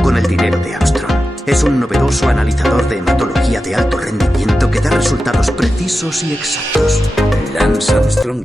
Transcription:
Already playing: analog synth bass F2, synth pluck G#3 C4 F4
0.24 cross-stick, closed hi-hat
0.38 synth pluck G#3 C4 F4, high bongo
0.53 cross-stick
0.81 analog synth bass D#2, synth pluck G#3 C4 F4, kick, closed hi-hat
0.95 cross-stick, high bongo
1.09 synth pluck G#3 C4 F4, kick
1.38 closed hi-hat
1.52 synth pluck G#3 C4 F4, kick
1.66 cross-stick
1.94 analog synth bass C2, synth pluck G#3 C4 F4, closed hi-hat, low bongo
2.08 high bongo
2.22 analog synth bass C#2, synth pluck C4 C#4 F4, kick
2.51 closed hi-hat
2.65 synth pluck C4 C#4 F4, high bongo
2.79 cross-stick
3.07 analog synth bass C2, synth pluck C4 C#4 F4, cross-stick, closed hi-hat
3.21 high bongo
3.35 synth pluck C4 C#4 F4, kick
3.64 closed hi-hat
3.78 synth pluck C4 C#4 F4, kick, cross-stick
3.92 cross-stick
4.20 analog synth bass F#1, synth pluck C4 C#4 F4, kick, closed hi-hat, low bongo
4.35 high bongo
4.49 analog synth bass G#1, synth pluck G#3 C4 F4, kick
4.77 cross-stick, closed hi-hat
4.91 synth pluck G#3 C4 F4, high bongo
5.06 cross-stick
5.20 high bongo
5.33 analog synth bass F#1, synth pluck G#3 C4 F4, kick, closed hi-hat
5.48 cross-stick, high bongo
5.62 kick, snare, reverse cymbal
6.75 analog synth bass G#1, synth pluck G#3 C4 D#4, soft synth lead A#4, kick, crash, downlifter, shaker
6.89 shaker
7.04 closed hi-hat, shaker
7.17 analog synth bass G#1, synth pluck G#3 C4 D#4, soft synth lead G#4, shaker
7.32 cross-stick, shaker
7.46 shaker
7.60 analog synth bass F#1, synth pluck G#3 C4 D#4, soft synth lead G#4, cross-stick, closed hi-hat, shaker
7.74 shaker
7.88 analog synth bass G#1, synth pluck G#3 C4 D#4, soft synth lead C5, kick, shaker
8.03 shaker
8.17 soft synth lead C5, closed hi-hat, shaker

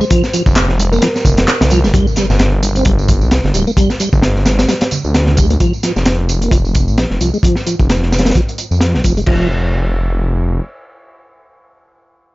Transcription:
0.01 tonewheel organ G#3, tambourine
0.10 tonewheel organ F3, kick, closed hi-hat, tambourine
0.24 snare, tambourine
0.33 tonewheel organ F3, closed hi-hat, tambourine
0.46 detuned saw bass F1, kick, tambourine, low conga
0.55 snare, clap, closed hi-hat, tambourine
0.69 snare
0.79 closed hi-hat, tambourine, high conga
0.92 tonewheel organ A#3, kalimba A#4, tambourine
1.02 tonewheel organ F3, snare, closed hi-hat, tambourine
1.16 snare, tambourine
1.25 detuned saw bass F1, kick, closed hi-hat, tambourine, low conga
1.37 detuned saw bass F1, snare, closed hi-hat, tambourine
1.48 snare, clap, closed hi-hat, tambourine
1.61 detuned saw bass C2, snare, closed hi-hat, tambourine, low conga
1.70 tonewheel organ F3, snare, closed hi-hat, tambourine, high conga
1.84 detuned saw bass F1, tonewheel organ G#3, snare, tambourine
1.94 tonewheel organ G3, kick, closed hi-hat, tambourine, impact
2.07 tambourine
2.16 tonewheel organ G3, snare, closed hi-hat, tambourine
2.30 detuned saw bass G1, snare, tambourine, low conga
2.39 snare, closed hi-hat, tambourine
2.63 closed hi-hat, tambourine, high conga
2.75 tonewheel organ C4, closed hi-hat, tambourine
2.85 detuned saw bass G1, tonewheel organ G3, kick, closed hi-hat, tambourine
2.99 tambourine
3.08 kick, closed hi-hat, tambourine, low conga
3.21 detuned saw bass C2, tambourine
3.31 snare, closed hi-hat, tambourine
3.44 detuned saw bass G1, snare, low conga
3.54 detuned saw bass D1, tonewheel organ G3, closed hi-hat, tambourine, high conga
3.67 tonewheel organ A#3, tambourine
3.77 tonewheel organ G3, kick, closed hi-hat, tambourine
3.90 snare, tambourine
4.00 tonewheel organ G3, closed hi-hat, tambourine
4.13 detuned saw bass G1, kick, tambourine, low conga
4.22 snare, closed hi-hat, tambourine
4.36 snare
4.46 snare, closed hi-hat, tambourine, high conga
4.59 tonewheel organ C4, snare, closed hi-hat, tambourine
4.68 tonewheel organ G3, snare, closed hi-hat, tambourine
4.81 snare, closed hi-hat, tambourine
4.91 closed hi-hat, tambourine, low conga
5.04 detuned saw bass D2, tambourine
5.14 snare, closed hi-hat, tambourine
5.26 snare, low conga
5.37 tonewheel organ G3, kick, closed hi-hat, tambourine, high conga
5.50 tonewheel organ A#3, closed hi-hat, tambourine
5.60 tonewheel organ F3, kick, closed hi-hat, tambourine
5.73 tambourine
5.83 tonewheel organ F3, snare, closed hi-hat, tambourine
5.96 detuned saw bass F1, snare, tambourine
6.05 snare, closed hi-hat, tambourine
6.29 closed hi-hat, tambourine
6.42 tonewheel organ A#3, closed hi-hat, tambourine
6.51 detuned saw bass F1, tonewheel organ F3, kick, closed hi-hat, tambourine
6.65 tambourine
6.75 kick, closed hi-hat, tambourine
6.88 detuned saw bass A#1, tambourine
6.98 snare, closed hi-hat, tambourine
7.11 detuned saw bass F1, snare
7.20 detuned saw bass C2, tonewheel organ F3, closed hi-hat, tambourine
7.34 tonewheel organ G#3, tambourine
7.43 tonewheel organ F3, kick, closed hi-hat, tambourine
7.56 snare, tambourine
7.66 tonewheel organ F3, closed hi-hat, tambourine
7.79 detuned saw bass F1, kick, tambourine
7.89 snare, closed hi-hat, tambourine
8.03 snare
8.12 snare, closed hi-hat, tambourine
8.19 snare, closed hi-hat
8.25 tonewheel organ A#3, snare, closed hi-hat, tambourine
8.30 snare, closed hi-hat
8.35 tonewheel organ F3, kick, closed hi-hat, tambourine
8.49 closed hi-hat, tambourine
8.58 closed hi-hat, tambourine
8.71 detuned saw bass F2, tambourine
8.81 snare, closed hi-hat, tambourine
8.94 detuned saw bass A#1, snare
9.04 detuned saw bass F1, tonewheel organ F3, kick, closed hi-hat, tambourine
9.17 tonewheel organ G#3, closed hi-hat, tambourine
9.26 detuned saw bass F1, tonewheel organ F3, kick, crash

